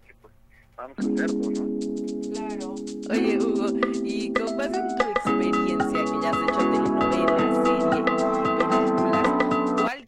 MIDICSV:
0, 0, Header, 1, 5, 480
1, 0, Start_track
1, 0, Tempo, 530973
1, 920, Time_signature, 4, 2, 24, 8
1, 8929, End_track
2, 0, Start_track
2, 0, Title_t, "Ambient pad"
2, 0, Program_c, 0, 92
2, 4761, Note_on_c, 0, 80, 75
2, 4762, Note_on_c, 0, 71, 80
2, 4762, Note_on_c, 0, 76, 78
2, 4762, Note_on_c, 0, 85, 91
2, 6661, Note_off_c, 0, 80, 0
2, 6662, Note_off_c, 0, 71, 0
2, 6662, Note_off_c, 0, 85, 0
2, 6680, Note_on_c, 0, 69, 82
2, 6680, Note_on_c, 0, 79, 75
2, 6681, Note_on_c, 0, 84, 90
2, 8325, Note_off_c, 0, 76, 0
2, 8343, Note_off_c, 0, 69, 0
2, 8343, Note_off_c, 0, 79, 0
2, 8344, Note_off_c, 0, 84, 0
2, 8358, Note_on_c, 0, 71, 83
2, 8359, Note_on_c, 0, 78, 71
2, 8359, Note_on_c, 0, 81, 75
2, 8359, Note_on_c, 0, 86, 88
2, 8929, Note_off_c, 0, 71, 0
2, 8929, Note_off_c, 0, 78, 0
2, 8929, Note_off_c, 0, 81, 0
2, 8929, Note_off_c, 0, 86, 0
2, 8929, End_track
3, 0, Start_track
3, 0, Title_t, "Tine electric piano"
3, 0, Program_c, 1, 4
3, 889, Note_on_c, 1, 56, 72
3, 905, Note_on_c, 1, 59, 69
3, 922, Note_on_c, 1, 61, 66
3, 938, Note_on_c, 1, 64, 63
3, 954, Note_on_c, 1, 68, 77
3, 1104, Control_c, 1, 64, 127
3, 2789, Note_off_c, 1, 56, 0
3, 2797, Note_off_c, 1, 59, 0
3, 2805, Note_off_c, 1, 61, 0
3, 2810, Note_on_c, 1, 57, 73
3, 2813, Note_off_c, 1, 64, 0
3, 2821, Note_off_c, 1, 68, 0
3, 2826, Note_on_c, 1, 59, 72
3, 2842, Note_on_c, 1, 60, 71
3, 2853, Control_c, 1, 64, 0
3, 2859, Note_on_c, 1, 64, 66
3, 2874, Note_on_c, 1, 66, 68
3, 2924, Note_off_c, 1, 66, 0
3, 2932, Note_on_c, 1, 67, 83
3, 2995, Control_c, 1, 64, 127
3, 4042, Note_on_c, 1, 76, 72
3, 4265, Note_off_c, 1, 76, 0
3, 4281, Note_on_c, 1, 78, 76
3, 4471, Note_off_c, 1, 57, 0
3, 4479, Note_off_c, 1, 59, 0
3, 4487, Note_off_c, 1, 60, 0
3, 4496, Note_off_c, 1, 64, 0
3, 4504, Note_off_c, 1, 78, 0
3, 4522, Note_on_c, 1, 80, 68
3, 4533, Note_off_c, 1, 67, 0
3, 4533, Control_c, 1, 64, 0
3, 4627, Control_c, 1, 64, 127
3, 4744, Note_off_c, 1, 80, 0
3, 4746, Note_on_c, 1, 56, 85
3, 4754, Note_on_c, 1, 59, 78
3, 4762, Note_on_c, 1, 61, 79
3, 4771, Note_on_c, 1, 64, 78
3, 4772, Control_c, 1, 64, 0
3, 4778, Note_on_c, 1, 68, 94
3, 4904, Control_c, 1, 64, 127
3, 5529, Note_off_c, 1, 56, 0
3, 5533, Note_off_c, 1, 59, 0
3, 5537, Note_off_c, 1, 61, 0
3, 5541, Note_off_c, 1, 64, 0
3, 5545, Note_off_c, 1, 68, 0
3, 5947, Note_on_c, 1, 56, 85
3, 5955, Note_on_c, 1, 59, 80
3, 5963, Note_on_c, 1, 61, 81
3, 5971, Note_on_c, 1, 64, 81
3, 5979, Note_on_c, 1, 66, 96
3, 6545, Note_off_c, 1, 56, 0
3, 6549, Note_off_c, 1, 59, 0
3, 6553, Note_off_c, 1, 61, 0
3, 6557, Note_off_c, 1, 64, 0
3, 6561, Note_off_c, 1, 66, 0
3, 6665, Note_on_c, 1, 55, 83
3, 6673, Note_on_c, 1, 59, 81
3, 6681, Note_on_c, 1, 60, 79
3, 6690, Note_on_c, 1, 64, 81
3, 6691, Control_c, 1, 64, 0
3, 6697, Note_on_c, 1, 69, 93
3, 6829, Control_c, 1, 64, 127
3, 7448, Note_off_c, 1, 55, 0
3, 7452, Note_off_c, 1, 59, 0
3, 7456, Note_off_c, 1, 60, 0
3, 7461, Note_off_c, 1, 64, 0
3, 7464, Note_off_c, 1, 69, 0
3, 7865, Note_on_c, 1, 55, 84
3, 7873, Note_on_c, 1, 59, 81
3, 7882, Note_on_c, 1, 60, 79
3, 7882, Note_on_c, 1, 76, 76
3, 7890, Note_on_c, 1, 64, 82
3, 7898, Note_on_c, 1, 69, 99
3, 8104, Note_off_c, 1, 76, 0
3, 8121, Note_on_c, 1, 79, 78
3, 8342, Note_off_c, 1, 59, 0
3, 8344, Note_off_c, 1, 79, 0
3, 8345, Note_on_c, 1, 54, 88
3, 8353, Note_off_c, 1, 55, 0
3, 8353, Note_on_c, 1, 59, 78
3, 8361, Note_off_c, 1, 60, 0
3, 8361, Note_on_c, 1, 61, 81
3, 8361, Note_on_c, 1, 83, 74
3, 8365, Note_off_c, 1, 64, 0
3, 8366, Note_off_c, 1, 69, 0
3, 8370, Control_c, 1, 64, 0
3, 8370, Note_on_c, 1, 62, 83
3, 8377, Note_on_c, 1, 69, 97
3, 8538, Control_c, 1, 64, 127
3, 8584, Note_off_c, 1, 83, 0
3, 8929, Note_off_c, 1, 54, 0
3, 8929, Note_off_c, 1, 59, 0
3, 8929, Note_off_c, 1, 61, 0
3, 8929, Note_off_c, 1, 62, 0
3, 8929, Note_off_c, 1, 69, 0
3, 8929, End_track
4, 0, Start_track
4, 0, Title_t, "Analog synth bass"
4, 0, Program_c, 2, 38
4, 4762, Note_on_c, 2, 37, 84
4, 6645, Note_off_c, 2, 37, 0
4, 6680, Note_on_c, 2, 33, 84
4, 8326, Note_off_c, 2, 33, 0
4, 8360, Note_on_c, 2, 35, 82
4, 8929, Note_off_c, 2, 35, 0
4, 8929, End_track
5, 0, Start_track
5, 0, Title_t, "Drums"
5, 919, Note_on_c, 9, 82, 65
5, 1009, Note_off_c, 9, 82, 0
5, 1058, Note_on_c, 9, 82, 49
5, 1149, Note_off_c, 9, 82, 0
5, 1157, Note_on_c, 9, 82, 89
5, 1247, Note_off_c, 9, 82, 0
5, 1294, Note_on_c, 9, 82, 50
5, 1384, Note_off_c, 9, 82, 0
5, 1402, Note_on_c, 9, 82, 80
5, 1493, Note_off_c, 9, 82, 0
5, 1641, Note_on_c, 9, 82, 95
5, 1731, Note_off_c, 9, 82, 0
5, 1778, Note_on_c, 9, 82, 44
5, 1868, Note_off_c, 9, 82, 0
5, 1879, Note_on_c, 9, 82, 67
5, 1969, Note_off_c, 9, 82, 0
5, 2015, Note_on_c, 9, 82, 55
5, 2106, Note_off_c, 9, 82, 0
5, 2123, Note_on_c, 9, 82, 90
5, 2213, Note_off_c, 9, 82, 0
5, 2258, Note_on_c, 9, 82, 52
5, 2348, Note_off_c, 9, 82, 0
5, 2357, Note_on_c, 9, 82, 67
5, 2448, Note_off_c, 9, 82, 0
5, 2500, Note_on_c, 9, 82, 52
5, 2590, Note_off_c, 9, 82, 0
5, 2598, Note_on_c, 9, 82, 90
5, 2688, Note_off_c, 9, 82, 0
5, 2738, Note_on_c, 9, 82, 48
5, 2828, Note_off_c, 9, 82, 0
5, 2840, Note_on_c, 9, 82, 67
5, 2930, Note_off_c, 9, 82, 0
5, 2979, Note_on_c, 9, 82, 50
5, 3069, Note_off_c, 9, 82, 0
5, 3077, Note_on_c, 9, 82, 86
5, 3168, Note_off_c, 9, 82, 0
5, 3213, Note_on_c, 9, 82, 51
5, 3304, Note_off_c, 9, 82, 0
5, 3322, Note_on_c, 9, 82, 81
5, 3412, Note_off_c, 9, 82, 0
5, 3459, Note_on_c, 9, 37, 79
5, 3549, Note_off_c, 9, 37, 0
5, 3561, Note_on_c, 9, 82, 95
5, 3651, Note_off_c, 9, 82, 0
5, 3697, Note_on_c, 9, 82, 46
5, 3788, Note_off_c, 9, 82, 0
5, 3799, Note_on_c, 9, 82, 71
5, 3889, Note_off_c, 9, 82, 0
5, 3936, Note_on_c, 9, 82, 54
5, 3940, Note_on_c, 9, 37, 86
5, 4026, Note_off_c, 9, 82, 0
5, 4031, Note_off_c, 9, 37, 0
5, 4043, Note_on_c, 9, 82, 90
5, 4133, Note_off_c, 9, 82, 0
5, 4179, Note_on_c, 9, 82, 54
5, 4270, Note_off_c, 9, 82, 0
5, 4280, Note_on_c, 9, 82, 71
5, 4370, Note_off_c, 9, 82, 0
5, 4422, Note_on_c, 9, 82, 55
5, 4513, Note_off_c, 9, 82, 0
5, 4519, Note_on_c, 9, 82, 91
5, 4520, Note_on_c, 9, 37, 99
5, 4609, Note_off_c, 9, 82, 0
5, 4611, Note_off_c, 9, 37, 0
5, 4660, Note_on_c, 9, 82, 48
5, 4664, Note_on_c, 9, 37, 92
5, 4751, Note_off_c, 9, 82, 0
5, 4754, Note_off_c, 9, 37, 0
5, 4762, Note_on_c, 9, 36, 110
5, 4762, Note_on_c, 9, 82, 72
5, 4763, Note_on_c, 9, 67, 69
5, 4852, Note_off_c, 9, 36, 0
5, 4852, Note_off_c, 9, 82, 0
5, 4854, Note_off_c, 9, 67, 0
5, 4901, Note_on_c, 9, 82, 49
5, 4992, Note_off_c, 9, 82, 0
5, 5000, Note_on_c, 9, 82, 90
5, 5002, Note_on_c, 9, 67, 78
5, 5090, Note_off_c, 9, 82, 0
5, 5092, Note_off_c, 9, 67, 0
5, 5136, Note_on_c, 9, 82, 53
5, 5227, Note_off_c, 9, 82, 0
5, 5240, Note_on_c, 9, 36, 98
5, 5242, Note_on_c, 9, 77, 72
5, 5244, Note_on_c, 9, 82, 85
5, 5331, Note_off_c, 9, 36, 0
5, 5332, Note_off_c, 9, 77, 0
5, 5335, Note_off_c, 9, 82, 0
5, 5378, Note_on_c, 9, 67, 73
5, 5468, Note_off_c, 9, 67, 0
5, 5482, Note_on_c, 9, 82, 100
5, 5573, Note_off_c, 9, 82, 0
5, 5618, Note_on_c, 9, 82, 45
5, 5708, Note_off_c, 9, 82, 0
5, 5720, Note_on_c, 9, 36, 105
5, 5720, Note_on_c, 9, 82, 70
5, 5722, Note_on_c, 9, 67, 71
5, 5810, Note_off_c, 9, 82, 0
5, 5811, Note_off_c, 9, 36, 0
5, 5813, Note_off_c, 9, 67, 0
5, 5856, Note_on_c, 9, 82, 54
5, 5860, Note_on_c, 9, 37, 88
5, 5946, Note_off_c, 9, 82, 0
5, 5950, Note_off_c, 9, 37, 0
5, 5961, Note_on_c, 9, 67, 64
5, 5962, Note_on_c, 9, 82, 89
5, 6051, Note_off_c, 9, 67, 0
5, 6053, Note_off_c, 9, 82, 0
5, 6098, Note_on_c, 9, 82, 55
5, 6189, Note_off_c, 9, 82, 0
5, 6198, Note_on_c, 9, 82, 75
5, 6199, Note_on_c, 9, 36, 96
5, 6288, Note_off_c, 9, 82, 0
5, 6289, Note_off_c, 9, 36, 0
5, 6335, Note_on_c, 9, 67, 72
5, 6338, Note_on_c, 9, 45, 97
5, 6341, Note_on_c, 9, 82, 53
5, 6426, Note_off_c, 9, 67, 0
5, 6429, Note_off_c, 9, 45, 0
5, 6431, Note_off_c, 9, 82, 0
5, 6437, Note_on_c, 9, 82, 88
5, 6528, Note_off_c, 9, 82, 0
5, 6578, Note_on_c, 9, 82, 49
5, 6582, Note_on_c, 9, 37, 87
5, 6668, Note_off_c, 9, 82, 0
5, 6672, Note_off_c, 9, 37, 0
5, 6679, Note_on_c, 9, 82, 68
5, 6680, Note_on_c, 9, 36, 116
5, 6682, Note_on_c, 9, 67, 70
5, 6769, Note_off_c, 9, 82, 0
5, 6770, Note_off_c, 9, 36, 0
5, 6772, Note_off_c, 9, 67, 0
5, 6818, Note_on_c, 9, 82, 52
5, 6909, Note_off_c, 9, 82, 0
5, 6917, Note_on_c, 9, 82, 88
5, 6921, Note_on_c, 9, 67, 78
5, 7008, Note_off_c, 9, 82, 0
5, 7011, Note_off_c, 9, 67, 0
5, 7053, Note_on_c, 9, 82, 54
5, 7143, Note_off_c, 9, 82, 0
5, 7159, Note_on_c, 9, 36, 94
5, 7161, Note_on_c, 9, 77, 74
5, 7161, Note_on_c, 9, 82, 86
5, 7249, Note_off_c, 9, 36, 0
5, 7252, Note_off_c, 9, 77, 0
5, 7252, Note_off_c, 9, 82, 0
5, 7298, Note_on_c, 9, 37, 82
5, 7298, Note_on_c, 9, 67, 70
5, 7388, Note_off_c, 9, 37, 0
5, 7388, Note_off_c, 9, 67, 0
5, 7400, Note_on_c, 9, 82, 102
5, 7491, Note_off_c, 9, 82, 0
5, 7537, Note_on_c, 9, 82, 45
5, 7627, Note_off_c, 9, 82, 0
5, 7638, Note_on_c, 9, 82, 67
5, 7639, Note_on_c, 9, 36, 105
5, 7643, Note_on_c, 9, 67, 71
5, 7728, Note_off_c, 9, 82, 0
5, 7729, Note_off_c, 9, 36, 0
5, 7734, Note_off_c, 9, 67, 0
5, 7774, Note_on_c, 9, 82, 54
5, 7779, Note_on_c, 9, 37, 87
5, 7865, Note_off_c, 9, 82, 0
5, 7869, Note_off_c, 9, 37, 0
5, 7881, Note_on_c, 9, 67, 64
5, 7882, Note_on_c, 9, 82, 92
5, 7971, Note_off_c, 9, 67, 0
5, 7972, Note_off_c, 9, 82, 0
5, 8017, Note_on_c, 9, 82, 57
5, 8108, Note_off_c, 9, 82, 0
5, 8118, Note_on_c, 9, 36, 97
5, 8118, Note_on_c, 9, 82, 72
5, 8208, Note_off_c, 9, 82, 0
5, 8209, Note_off_c, 9, 36, 0
5, 8256, Note_on_c, 9, 67, 76
5, 8258, Note_on_c, 9, 45, 92
5, 8260, Note_on_c, 9, 82, 53
5, 8346, Note_off_c, 9, 67, 0
5, 8348, Note_off_c, 9, 45, 0
5, 8350, Note_off_c, 9, 82, 0
5, 8356, Note_on_c, 9, 82, 95
5, 8358, Note_on_c, 9, 37, 101
5, 8447, Note_off_c, 9, 82, 0
5, 8448, Note_off_c, 9, 37, 0
5, 8497, Note_on_c, 9, 82, 51
5, 8501, Note_on_c, 9, 37, 90
5, 8587, Note_off_c, 9, 82, 0
5, 8591, Note_off_c, 9, 37, 0
5, 8599, Note_on_c, 9, 82, 66
5, 8600, Note_on_c, 9, 36, 114
5, 8602, Note_on_c, 9, 67, 68
5, 8689, Note_off_c, 9, 82, 0
5, 8690, Note_off_c, 9, 36, 0
5, 8692, Note_off_c, 9, 67, 0
5, 8738, Note_on_c, 9, 82, 53
5, 8829, Note_off_c, 9, 82, 0
5, 8837, Note_on_c, 9, 82, 93
5, 8841, Note_on_c, 9, 67, 76
5, 8928, Note_off_c, 9, 82, 0
5, 8929, Note_off_c, 9, 67, 0
5, 8929, End_track
0, 0, End_of_file